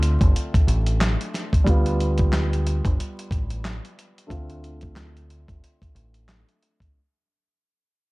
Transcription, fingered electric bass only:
0.00 0.16 D2 loud
0.21 0.34 G1 medium
0.67 1.15 A1 loud
1.67 2.80 D2 loud
2.85 2.97 G1 medium
3.31 3.79 A1 medium
4.30 5.44 D2 loud
5.48 5.61 G1 medium
5.95 6.43 A1 loud

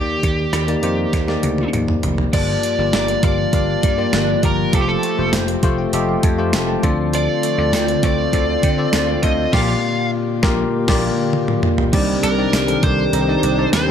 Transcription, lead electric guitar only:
0.00 1.69 G4 medium
2.34 2.93 D5 loud
2.95 3.23 D5 loud
3.24 4.47 D5 loud
4.45 4.75 A#4 medium
4.75 4.81 A4 medium
4.81 4.88 G4 medium
4.88 5.31 A4 medium
7.15 8.03 D5 medium
8.04 9.23 D5 medium
9.23 9.53 D#5 loud
9.53 10.09 F5 loud
12.23 12.83 A#4 medium
12.84 13.70 C5 medium
13.74 13.90 C5 medium

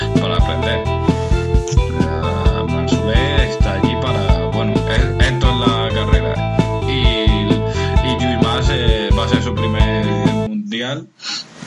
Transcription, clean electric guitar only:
0.00 0.16 E4 soft
0.00 0.16 G4 medium
0.17 0.39 E4 medium
0.17 0.39 A4 medium
0.40 0.62 E4 medium
0.40 0.62 G4 medium
0.63 0.85 E4 medium
0.63 0.85 A4 loud
0.86 1.08 E4 medium
0.86 1.08 G4 medium
1.08 1.31 E4 medium
1.08 1.30 A4 medium
1.32 1.75 F4 medium
1.32 1.74 A4 medium
1.77 2.21 G4 medium
1.77 2.20 B4 medium
2.23 2.44 A4 medium
2.23 2.46 C5 medium
2.45 2.67 E4 medium
2.45 2.67 A4 loud
2.68 2.91 E4 medium
2.68 2.91 G4 medium
2.91 3.15 E4 medium
2.91 3.14 A4 medium
3.15 3.37 E4 medium
3.15 3.37 G4 medium
3.38 3.60 E4 medium
3.38 3.60 A4 loud
3.61 3.83 E4 soft
3.61 3.83 G4 medium
3.83 4.05 E4 medium
3.83 4.06 A4 medium
4.06 4.28 E4 medium
4.06 4.29 G4 medium
4.29 4.52 E4 medium
4.29 4.52 A4 loud
4.52 4.75 E4 medium
4.52 4.75 G4 medium
4.75 4.99 E4 medium
4.75 4.97 A4 medium
4.99 5.42 F4 medium
4.99 5.41 A4 medium
5.45 5.87 G4 medium
5.45 5.87 B4 medium
5.90 6.12 A4 medium
5.90 6.13 C5 medium
6.13 6.36 E4 medium
6.13 6.36 A4 loud
6.36 6.58 E4 medium
6.36 6.58 G4 medium
6.59 6.81 E4 medium
6.59 6.81 A4 medium
6.82 7.04 E4 medium
6.82 7.04 G4 medium
7.04 7.28 E4 medium
7.04 7.27 A4 medium
7.28 7.49 E4 medium
7.28 7.50 G4 medium
7.50 7.74 E4 medium
7.50 7.73 A4 medium
7.74 7.96 E4 medium
7.74 7.96 G4 medium
7.97 8.19 E4 medium
7.97 8.19 A4 loud
8.20 8.42 E4 medium
8.20 8.42 G4 loud
8.42 8.66 E4 medium
8.42 8.64 A4 medium
8.65 9.09 F4 medium
8.65 9.08 A4 medium
9.12 9.55 G4 medium
9.12 9.55 B4 medium
9.57 9.79 A4 medium
9.57 9.80 C5 medium
9.81 10.04 E4 medium
9.81 10.03 A4 loud
10.04 10.26 E4 medium
10.04 10.26 G4 medium
10.27 10.47 E4 medium
10.27 10.47 A4 medium

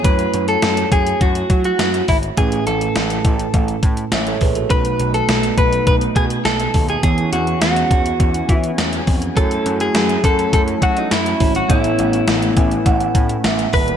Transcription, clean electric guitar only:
0.05 0.48 B4 medium
0.49 0.89 A4 medium
0.92 1.19 G#4 medium
1.21 1.62 F#4 medium
1.65 2.06 F#4 medium
2.09 2.17 E4 medium
2.38 2.65 G#4 medium
2.67 3.79 A4 medium
4.71 5.14 B4 medium
5.14 5.58 A4 medium
5.58 5.85 B4 medium
5.87 5.95 B4 medium
6.17 6.24 G#4 medium
6.45 6.86 A4 medium
6.90 7.02 G#4 medium
7.04 7.32 G#4 medium
7.33 7.61 F#4 medium
7.62 8.57 F#4 medium
8.57 9.03 E4 medium
9.37 9.77 A4 medium
9.81 10.24 G#4 medium
10.25 10.53 A4 loud
10.54 10.62 A4 medium
10.83 10.98 F#4 medium
10.98 11.12 D#4 medium
11.12 11.52 E4 medium
11.56 11.70 F#4 medium
11.70 13.41 E4 medium
13.74 13.97 B4 loud

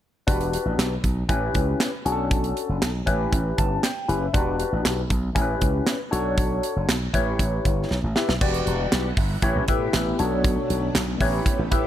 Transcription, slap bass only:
0.28 0.56 E1 loud
0.65 0.75 A1 medium
0.78 0.97 B1 medium
1.04 1.22 B1 medium
1.29 1.48 A1 medium
1.55 1.74 C#2 medium
2.05 2.52 B1 medium
2.69 2.78 F#1 medium
2.82 3.01 B1 medium
3.07 3.26 A1 medium
3.33 3.51 A1 medium
3.58 3.77 G1 medium
4.09 4.27 F#1 medium
4.34 4.62 E1 loud
4.72 4.82 A1 medium
4.85 5.04 B1 medium
5.10 5.29 B1 medium
5.36 5.54 A1 loud
5.62 5.80 C#2 medium
6.12 6.59 B1 medium
6.76 6.85 F#1 medium
6.89 7.07 B1 medium
7.14 7.33 A1 medium
7.39 7.58 A1 medium
7.65 7.84 G1 medium
7.91 8.00 B1 medium
8.03 8.13 A1 medium
8.29 8.38 B1 medium
8.41 8.60 E1 loud
8.67 8.85 E1 loud
8.93 9.11 B1 medium
9.17 9.36 G1 medium
9.42 9.52 A1 loud
9.56 9.65 A1 medium
9.69 9.87 A2 loud
9.94 10.12 A1 medium
10.20 10.57 B1 medium
10.70 10.89 B1 loud
10.95 11.14 B1 medium
11.21 11.39 A1 loud
11.59 11.68 A1 medium
11.72 11.87 A2 medium

